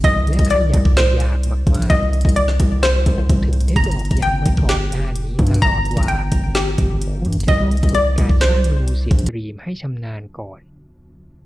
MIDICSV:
0, 0, Header, 1, 4, 480
1, 0, Start_track
1, 0, Key_signature, -2, "minor"
1, 0, Tempo, 465116
1, 40, Time_signature, 4, 2, 24, 8
1, 9585, End_track
2, 0, Start_track
2, 0, Title_t, "Synth pluck"
2, 0, Program_c, 0, 84
2, 45, Note_on_c, 0, 75, 113
2, 522, Note_on_c, 0, 74, 97
2, 1001, Note_on_c, 0, 72, 96
2, 1946, Note_off_c, 0, 75, 0
2, 1959, Note_on_c, 0, 75, 97
2, 2425, Note_off_c, 0, 74, 0
2, 2437, Note_on_c, 0, 74, 100
2, 2906, Note_off_c, 0, 72, 0
2, 2919, Note_on_c, 0, 72, 103
2, 3879, Note_off_c, 0, 74, 0
2, 3880, Note_off_c, 0, 72, 0
2, 3880, Note_off_c, 0, 75, 0
2, 3882, Note_on_c, 0, 82, 104
2, 4361, Note_on_c, 0, 79, 101
2, 4842, Note_on_c, 0, 67, 92
2, 5787, Note_off_c, 0, 82, 0
2, 5799, Note_on_c, 0, 82, 120
2, 6265, Note_off_c, 0, 79, 0
2, 6277, Note_on_c, 0, 79, 96
2, 6746, Note_off_c, 0, 67, 0
2, 6759, Note_on_c, 0, 67, 92
2, 7719, Note_off_c, 0, 79, 0
2, 7720, Note_off_c, 0, 67, 0
2, 7720, Note_off_c, 0, 82, 0
2, 7724, Note_on_c, 0, 75, 109
2, 8201, Note_on_c, 0, 74, 97
2, 8681, Note_on_c, 0, 72, 97
2, 9585, Note_off_c, 0, 72, 0
2, 9585, Note_off_c, 0, 74, 0
2, 9585, Note_off_c, 0, 75, 0
2, 9585, End_track
3, 0, Start_track
3, 0, Title_t, "808-style bass"
3, 0, Program_c, 1, 38
3, 41, Note_on_c, 1, 36, 113
3, 386, Note_off_c, 1, 36, 0
3, 401, Note_on_c, 1, 36, 108
3, 746, Note_off_c, 1, 36, 0
3, 761, Note_on_c, 1, 36, 107
3, 1682, Note_off_c, 1, 36, 0
3, 1721, Note_on_c, 1, 34, 103
3, 1951, Note_off_c, 1, 34, 0
3, 1961, Note_on_c, 1, 36, 114
3, 2306, Note_off_c, 1, 36, 0
3, 2321, Note_on_c, 1, 36, 102
3, 2666, Note_off_c, 1, 36, 0
3, 2681, Note_on_c, 1, 36, 108
3, 3142, Note_off_c, 1, 36, 0
3, 3161, Note_on_c, 1, 36, 102
3, 3391, Note_off_c, 1, 36, 0
3, 3401, Note_on_c, 1, 36, 104
3, 3861, Note_off_c, 1, 36, 0
3, 3880, Note_on_c, 1, 31, 109
3, 4226, Note_off_c, 1, 31, 0
3, 4240, Note_on_c, 1, 31, 102
3, 4586, Note_off_c, 1, 31, 0
3, 4601, Note_on_c, 1, 31, 108
3, 5081, Note_on_c, 1, 29, 97
3, 5096, Note_off_c, 1, 31, 0
3, 5537, Note_off_c, 1, 29, 0
3, 5561, Note_on_c, 1, 43, 105
3, 5791, Note_off_c, 1, 43, 0
3, 5800, Note_on_c, 1, 31, 109
3, 6146, Note_off_c, 1, 31, 0
3, 6160, Note_on_c, 1, 31, 101
3, 6506, Note_off_c, 1, 31, 0
3, 6521, Note_on_c, 1, 31, 105
3, 6981, Note_off_c, 1, 31, 0
3, 7000, Note_on_c, 1, 31, 104
3, 7480, Note_on_c, 1, 43, 97
3, 7496, Note_off_c, 1, 31, 0
3, 7600, Note_on_c, 1, 31, 104
3, 7616, Note_off_c, 1, 43, 0
3, 7715, Note_off_c, 1, 31, 0
3, 7720, Note_on_c, 1, 36, 112
3, 8066, Note_off_c, 1, 36, 0
3, 8081, Note_on_c, 1, 36, 100
3, 8426, Note_off_c, 1, 36, 0
3, 8441, Note_on_c, 1, 36, 105
3, 9362, Note_off_c, 1, 36, 0
3, 9401, Note_on_c, 1, 34, 101
3, 9585, Note_off_c, 1, 34, 0
3, 9585, End_track
4, 0, Start_track
4, 0, Title_t, "Drums"
4, 41, Note_on_c, 9, 36, 121
4, 41, Note_on_c, 9, 42, 78
4, 144, Note_off_c, 9, 36, 0
4, 144, Note_off_c, 9, 42, 0
4, 281, Note_on_c, 9, 42, 42
4, 341, Note_off_c, 9, 42, 0
4, 341, Note_on_c, 9, 42, 48
4, 401, Note_off_c, 9, 42, 0
4, 401, Note_on_c, 9, 36, 98
4, 401, Note_on_c, 9, 42, 58
4, 461, Note_off_c, 9, 42, 0
4, 461, Note_on_c, 9, 42, 69
4, 504, Note_off_c, 9, 36, 0
4, 519, Note_off_c, 9, 42, 0
4, 519, Note_on_c, 9, 42, 73
4, 622, Note_off_c, 9, 42, 0
4, 759, Note_on_c, 9, 42, 90
4, 762, Note_on_c, 9, 36, 91
4, 863, Note_off_c, 9, 42, 0
4, 865, Note_off_c, 9, 36, 0
4, 880, Note_on_c, 9, 36, 100
4, 983, Note_off_c, 9, 36, 0
4, 999, Note_on_c, 9, 42, 88
4, 1000, Note_on_c, 9, 38, 114
4, 1011, Note_on_c, 9, 39, 94
4, 1102, Note_off_c, 9, 42, 0
4, 1103, Note_off_c, 9, 38, 0
4, 1115, Note_off_c, 9, 39, 0
4, 1240, Note_on_c, 9, 42, 78
4, 1343, Note_off_c, 9, 42, 0
4, 1480, Note_on_c, 9, 42, 72
4, 1583, Note_off_c, 9, 42, 0
4, 1721, Note_on_c, 9, 36, 96
4, 1721, Note_on_c, 9, 42, 46
4, 1801, Note_off_c, 9, 42, 0
4, 1801, Note_on_c, 9, 42, 58
4, 1824, Note_off_c, 9, 36, 0
4, 1881, Note_off_c, 9, 42, 0
4, 1881, Note_on_c, 9, 42, 73
4, 1961, Note_off_c, 9, 42, 0
4, 1961, Note_on_c, 9, 36, 120
4, 1961, Note_on_c, 9, 42, 76
4, 2064, Note_off_c, 9, 36, 0
4, 2064, Note_off_c, 9, 42, 0
4, 2201, Note_on_c, 9, 42, 39
4, 2201, Note_on_c, 9, 46, 73
4, 2281, Note_off_c, 9, 42, 0
4, 2281, Note_on_c, 9, 42, 55
4, 2304, Note_off_c, 9, 46, 0
4, 2321, Note_on_c, 9, 36, 98
4, 2361, Note_off_c, 9, 42, 0
4, 2361, Note_on_c, 9, 42, 68
4, 2424, Note_off_c, 9, 36, 0
4, 2439, Note_off_c, 9, 42, 0
4, 2439, Note_on_c, 9, 42, 76
4, 2542, Note_off_c, 9, 42, 0
4, 2561, Note_on_c, 9, 38, 64
4, 2664, Note_off_c, 9, 38, 0
4, 2680, Note_on_c, 9, 42, 86
4, 2681, Note_on_c, 9, 36, 92
4, 2783, Note_off_c, 9, 42, 0
4, 2785, Note_off_c, 9, 36, 0
4, 2920, Note_on_c, 9, 42, 86
4, 2921, Note_on_c, 9, 38, 116
4, 2932, Note_on_c, 9, 39, 93
4, 3023, Note_off_c, 9, 42, 0
4, 3024, Note_off_c, 9, 38, 0
4, 3036, Note_off_c, 9, 39, 0
4, 3159, Note_on_c, 9, 42, 79
4, 3161, Note_on_c, 9, 36, 96
4, 3263, Note_off_c, 9, 42, 0
4, 3264, Note_off_c, 9, 36, 0
4, 3400, Note_on_c, 9, 36, 109
4, 3400, Note_on_c, 9, 42, 74
4, 3504, Note_off_c, 9, 36, 0
4, 3504, Note_off_c, 9, 42, 0
4, 3641, Note_on_c, 9, 42, 62
4, 3721, Note_off_c, 9, 42, 0
4, 3721, Note_on_c, 9, 42, 60
4, 3800, Note_off_c, 9, 42, 0
4, 3800, Note_on_c, 9, 42, 58
4, 3880, Note_on_c, 9, 36, 113
4, 3881, Note_off_c, 9, 42, 0
4, 3881, Note_on_c, 9, 42, 76
4, 3961, Note_off_c, 9, 42, 0
4, 3961, Note_on_c, 9, 42, 62
4, 3984, Note_off_c, 9, 36, 0
4, 4040, Note_off_c, 9, 42, 0
4, 4040, Note_on_c, 9, 42, 60
4, 4121, Note_off_c, 9, 42, 0
4, 4121, Note_on_c, 9, 42, 39
4, 4181, Note_off_c, 9, 42, 0
4, 4181, Note_on_c, 9, 42, 49
4, 4240, Note_off_c, 9, 42, 0
4, 4240, Note_on_c, 9, 42, 55
4, 4241, Note_on_c, 9, 36, 92
4, 4300, Note_off_c, 9, 42, 0
4, 4300, Note_on_c, 9, 42, 64
4, 4344, Note_off_c, 9, 36, 0
4, 4358, Note_off_c, 9, 42, 0
4, 4358, Note_on_c, 9, 42, 73
4, 4462, Note_off_c, 9, 42, 0
4, 4599, Note_on_c, 9, 42, 87
4, 4601, Note_on_c, 9, 36, 90
4, 4702, Note_off_c, 9, 42, 0
4, 4704, Note_off_c, 9, 36, 0
4, 4719, Note_on_c, 9, 36, 95
4, 4823, Note_off_c, 9, 36, 0
4, 4839, Note_on_c, 9, 38, 114
4, 4839, Note_on_c, 9, 42, 87
4, 4851, Note_on_c, 9, 39, 95
4, 4942, Note_off_c, 9, 42, 0
4, 4943, Note_off_c, 9, 38, 0
4, 4954, Note_off_c, 9, 39, 0
4, 5080, Note_on_c, 9, 42, 78
4, 5183, Note_off_c, 9, 42, 0
4, 5320, Note_on_c, 9, 42, 72
4, 5424, Note_off_c, 9, 42, 0
4, 5561, Note_on_c, 9, 36, 96
4, 5561, Note_on_c, 9, 42, 43
4, 5641, Note_off_c, 9, 42, 0
4, 5641, Note_on_c, 9, 42, 59
4, 5664, Note_off_c, 9, 36, 0
4, 5721, Note_off_c, 9, 42, 0
4, 5721, Note_on_c, 9, 42, 73
4, 5800, Note_on_c, 9, 36, 116
4, 5801, Note_off_c, 9, 42, 0
4, 5801, Note_on_c, 9, 42, 78
4, 5904, Note_off_c, 9, 36, 0
4, 5904, Note_off_c, 9, 42, 0
4, 6041, Note_on_c, 9, 42, 41
4, 6101, Note_off_c, 9, 42, 0
4, 6101, Note_on_c, 9, 42, 49
4, 6160, Note_off_c, 9, 42, 0
4, 6160, Note_on_c, 9, 42, 57
4, 6161, Note_on_c, 9, 36, 96
4, 6220, Note_off_c, 9, 42, 0
4, 6220, Note_on_c, 9, 42, 65
4, 6264, Note_off_c, 9, 36, 0
4, 6279, Note_off_c, 9, 42, 0
4, 6279, Note_on_c, 9, 42, 74
4, 6382, Note_off_c, 9, 42, 0
4, 6519, Note_on_c, 9, 42, 86
4, 6521, Note_on_c, 9, 36, 92
4, 6622, Note_off_c, 9, 42, 0
4, 6624, Note_off_c, 9, 36, 0
4, 6758, Note_on_c, 9, 42, 84
4, 6759, Note_on_c, 9, 38, 113
4, 6771, Note_on_c, 9, 39, 92
4, 6862, Note_off_c, 9, 38, 0
4, 6862, Note_off_c, 9, 42, 0
4, 6874, Note_off_c, 9, 39, 0
4, 6999, Note_on_c, 9, 42, 73
4, 7001, Note_on_c, 9, 36, 93
4, 7102, Note_off_c, 9, 42, 0
4, 7104, Note_off_c, 9, 36, 0
4, 7240, Note_on_c, 9, 42, 75
4, 7343, Note_off_c, 9, 42, 0
4, 7480, Note_on_c, 9, 42, 43
4, 7560, Note_off_c, 9, 42, 0
4, 7560, Note_on_c, 9, 42, 58
4, 7640, Note_off_c, 9, 42, 0
4, 7640, Note_on_c, 9, 42, 75
4, 7720, Note_on_c, 9, 36, 115
4, 7721, Note_off_c, 9, 42, 0
4, 7721, Note_on_c, 9, 42, 76
4, 7823, Note_off_c, 9, 36, 0
4, 7824, Note_off_c, 9, 42, 0
4, 7961, Note_on_c, 9, 42, 40
4, 8021, Note_off_c, 9, 42, 0
4, 8021, Note_on_c, 9, 42, 49
4, 8081, Note_off_c, 9, 42, 0
4, 8081, Note_on_c, 9, 36, 96
4, 8081, Note_on_c, 9, 42, 54
4, 8141, Note_off_c, 9, 42, 0
4, 8141, Note_on_c, 9, 42, 66
4, 8184, Note_off_c, 9, 36, 0
4, 8200, Note_off_c, 9, 42, 0
4, 8200, Note_on_c, 9, 42, 71
4, 8303, Note_off_c, 9, 42, 0
4, 8440, Note_on_c, 9, 42, 87
4, 8441, Note_on_c, 9, 36, 89
4, 8543, Note_off_c, 9, 42, 0
4, 8544, Note_off_c, 9, 36, 0
4, 8560, Note_on_c, 9, 36, 93
4, 8663, Note_off_c, 9, 36, 0
4, 8679, Note_on_c, 9, 42, 84
4, 8680, Note_on_c, 9, 38, 119
4, 8692, Note_on_c, 9, 39, 88
4, 8782, Note_off_c, 9, 42, 0
4, 8783, Note_off_c, 9, 38, 0
4, 8795, Note_off_c, 9, 39, 0
4, 8920, Note_on_c, 9, 42, 75
4, 9023, Note_off_c, 9, 42, 0
4, 9161, Note_on_c, 9, 42, 73
4, 9264, Note_off_c, 9, 42, 0
4, 9400, Note_on_c, 9, 42, 44
4, 9401, Note_on_c, 9, 36, 95
4, 9481, Note_off_c, 9, 42, 0
4, 9481, Note_on_c, 9, 42, 60
4, 9504, Note_off_c, 9, 36, 0
4, 9584, Note_off_c, 9, 42, 0
4, 9585, End_track
0, 0, End_of_file